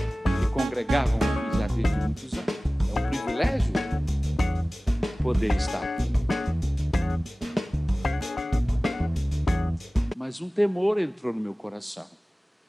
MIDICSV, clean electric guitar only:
0, 0, Header, 1, 2, 480
1, 0, Start_track
1, 0, Tempo, 635593
1, 1399, Time_signature, 4, 2, 24, 8
1, 7660, End_track
2, 0, Start_track
2, 0, Title_t, "Clean electric guitar"
2, 0, Program_c, 0, 27
2, 191, Note_on_c, 0, 57, 83
2, 197, Note_on_c, 0, 64, 81
2, 198, Note_on_c, 0, 73, 85
2, 200, Note_on_c, 0, 68, 79
2, 346, Note_off_c, 0, 57, 0
2, 349, Note_off_c, 0, 64, 0
2, 350, Note_off_c, 0, 73, 0
2, 351, Note_off_c, 0, 68, 0
2, 914, Note_on_c, 0, 57, 69
2, 916, Note_on_c, 0, 64, 69
2, 920, Note_on_c, 0, 75, 72
2, 922, Note_on_c, 0, 68, 68
2, 1025, Note_off_c, 0, 68, 0
2, 1025, Note_off_c, 0, 75, 0
2, 1028, Note_off_c, 0, 64, 0
2, 1029, Note_off_c, 0, 57, 0
2, 1029, Note_on_c, 0, 73, 94
2, 1034, Note_on_c, 0, 68, 73
2, 1037, Note_on_c, 0, 64, 67
2, 1039, Note_on_c, 0, 57, 72
2, 1185, Note_off_c, 0, 73, 0
2, 1187, Note_off_c, 0, 68, 0
2, 1189, Note_off_c, 0, 64, 0
2, 1190, Note_off_c, 0, 57, 0
2, 1390, Note_on_c, 0, 64, 88
2, 1395, Note_on_c, 0, 69, 74
2, 1395, Note_on_c, 0, 73, 83
2, 1399, Note_on_c, 0, 78, 85
2, 1546, Note_off_c, 0, 64, 0
2, 1548, Note_off_c, 0, 69, 0
2, 1548, Note_off_c, 0, 73, 0
2, 1550, Note_off_c, 0, 78, 0
2, 2236, Note_on_c, 0, 78, 80
2, 2238, Note_on_c, 0, 73, 69
2, 2242, Note_on_c, 0, 69, 67
2, 2244, Note_on_c, 0, 64, 69
2, 2353, Note_off_c, 0, 64, 0
2, 2356, Note_off_c, 0, 69, 0
2, 2358, Note_off_c, 0, 73, 0
2, 2362, Note_on_c, 0, 64, 58
2, 2365, Note_on_c, 0, 69, 52
2, 2367, Note_off_c, 0, 78, 0
2, 2367, Note_on_c, 0, 73, 54
2, 2370, Note_on_c, 0, 80, 56
2, 2465, Note_off_c, 0, 73, 0
2, 2468, Note_off_c, 0, 80, 0
2, 2469, Note_off_c, 0, 69, 0
2, 2470, Note_off_c, 0, 64, 0
2, 2471, Note_on_c, 0, 78, 86
2, 2474, Note_on_c, 0, 73, 84
2, 2478, Note_on_c, 0, 69, 66
2, 2479, Note_on_c, 0, 64, 79
2, 2626, Note_off_c, 0, 78, 0
2, 2627, Note_off_c, 0, 73, 0
2, 2630, Note_off_c, 0, 64, 0
2, 2630, Note_off_c, 0, 69, 0
2, 2838, Note_on_c, 0, 64, 79
2, 2843, Note_on_c, 0, 69, 78
2, 2847, Note_on_c, 0, 73, 91
2, 2848, Note_on_c, 0, 78, 82
2, 2990, Note_off_c, 0, 64, 0
2, 2992, Note_off_c, 0, 69, 0
2, 2994, Note_off_c, 0, 73, 0
2, 2995, Note_off_c, 0, 78, 0
2, 3312, Note_on_c, 0, 62, 86
2, 3319, Note_on_c, 0, 68, 81
2, 3319, Note_on_c, 0, 73, 100
2, 3322, Note_on_c, 0, 78, 102
2, 3467, Note_off_c, 0, 62, 0
2, 3470, Note_off_c, 0, 68, 0
2, 3470, Note_off_c, 0, 73, 0
2, 3472, Note_off_c, 0, 78, 0
2, 4151, Note_on_c, 0, 78, 86
2, 4156, Note_on_c, 0, 73, 80
2, 4157, Note_on_c, 0, 68, 66
2, 4160, Note_on_c, 0, 62, 62
2, 4271, Note_off_c, 0, 62, 0
2, 4274, Note_off_c, 0, 68, 0
2, 4278, Note_off_c, 0, 73, 0
2, 4280, Note_on_c, 0, 62, 60
2, 4283, Note_on_c, 0, 68, 61
2, 4286, Note_off_c, 0, 78, 0
2, 4287, Note_on_c, 0, 73, 74
2, 4289, Note_on_c, 0, 80, 66
2, 4385, Note_off_c, 0, 73, 0
2, 4389, Note_off_c, 0, 68, 0
2, 4390, Note_off_c, 0, 80, 0
2, 4391, Note_off_c, 0, 62, 0
2, 4393, Note_on_c, 0, 78, 79
2, 4394, Note_on_c, 0, 73, 82
2, 4398, Note_on_c, 0, 68, 73
2, 4400, Note_on_c, 0, 62, 70
2, 4547, Note_off_c, 0, 78, 0
2, 4548, Note_off_c, 0, 73, 0
2, 4550, Note_off_c, 0, 62, 0
2, 4550, Note_off_c, 0, 68, 0
2, 4751, Note_on_c, 0, 62, 89
2, 4756, Note_on_c, 0, 68, 83
2, 4758, Note_on_c, 0, 73, 92
2, 4760, Note_on_c, 0, 78, 83
2, 4906, Note_off_c, 0, 62, 0
2, 4908, Note_off_c, 0, 68, 0
2, 4910, Note_off_c, 0, 73, 0
2, 4911, Note_off_c, 0, 78, 0
2, 5237, Note_on_c, 0, 62, 87
2, 5239, Note_on_c, 0, 68, 87
2, 5243, Note_on_c, 0, 73, 102
2, 5243, Note_on_c, 0, 78, 92
2, 5389, Note_off_c, 0, 62, 0
2, 5390, Note_off_c, 0, 68, 0
2, 5392, Note_off_c, 0, 73, 0
2, 5392, Note_off_c, 0, 78, 0
2, 6076, Note_on_c, 0, 78, 78
2, 6080, Note_on_c, 0, 73, 79
2, 6081, Note_on_c, 0, 68, 70
2, 6084, Note_on_c, 0, 62, 73
2, 6188, Note_off_c, 0, 62, 0
2, 6192, Note_off_c, 0, 68, 0
2, 6197, Note_off_c, 0, 73, 0
2, 6197, Note_on_c, 0, 62, 61
2, 6201, Note_on_c, 0, 68, 62
2, 6204, Note_off_c, 0, 78, 0
2, 6206, Note_on_c, 0, 73, 64
2, 6207, Note_on_c, 0, 80, 61
2, 6312, Note_off_c, 0, 73, 0
2, 6316, Note_off_c, 0, 62, 0
2, 6316, Note_off_c, 0, 68, 0
2, 6317, Note_off_c, 0, 80, 0
2, 6320, Note_on_c, 0, 78, 83
2, 6321, Note_on_c, 0, 73, 85
2, 6325, Note_on_c, 0, 68, 78
2, 6329, Note_on_c, 0, 62, 76
2, 6470, Note_off_c, 0, 78, 0
2, 6471, Note_off_c, 0, 73, 0
2, 6473, Note_off_c, 0, 68, 0
2, 6474, Note_off_c, 0, 62, 0
2, 6676, Note_on_c, 0, 62, 83
2, 6679, Note_on_c, 0, 68, 90
2, 6685, Note_on_c, 0, 73, 77
2, 6687, Note_on_c, 0, 78, 88
2, 6828, Note_off_c, 0, 62, 0
2, 6829, Note_off_c, 0, 68, 0
2, 6832, Note_off_c, 0, 73, 0
2, 6834, Note_off_c, 0, 78, 0
2, 7151, Note_on_c, 0, 62, 67
2, 7154, Note_on_c, 0, 68, 79
2, 7155, Note_on_c, 0, 73, 82
2, 7160, Note_on_c, 0, 78, 89
2, 7305, Note_off_c, 0, 62, 0
2, 7307, Note_off_c, 0, 68, 0
2, 7307, Note_off_c, 0, 73, 0
2, 7310, Note_off_c, 0, 78, 0
2, 7660, End_track
0, 0, End_of_file